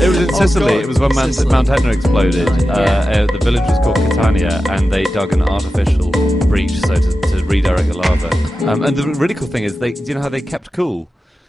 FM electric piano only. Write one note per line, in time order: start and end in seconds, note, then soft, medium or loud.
0.00 2.01 E3 medium
0.00 2.01 A3 medium
0.00 2.01 B3 medium
0.00 2.02 C#4 medium
0.00 2.02 G#4 medium
2.04 3.38 E3 medium
2.04 3.38 A3 medium
2.04 3.39 B3 medium
2.04 3.39 C#4 medium
2.04 3.39 B4 medium
3.57 3.68 C#5 medium
3.57 3.68 F#5 medium
3.69 3.83 C#5 medium
3.69 3.83 G#5 medium
3.84 4.10 B4 medium
3.84 4.10 E5 medium
3.95 6.10 F#3 medium
3.95 6.10 A3 medium
3.95 6.10 B3 medium
3.95 6.11 D4 medium
3.95 6.11 A4 medium
6.13 8.28 F#3 medium
6.13 8.28 A3 medium
6.13 8.28 B3 medium
6.13 8.29 D4 medium
6.13 8.29 A4 medium
8.59 10.58 E3 medium
8.59 10.58 A3 medium
8.59 10.58 B3 medium
8.59 10.58 C#4 medium
8.59 10.58 G#4 medium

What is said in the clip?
It was in Oh, Sicily. God. it was when Mount, Mount Etna exploded. Oh, yeah. uh, Yeah. uh, the village was called Catania, and they dug an artificial breach so to, to redirect the lava. Um, and the really cool thing is, they do you know how they kept cool?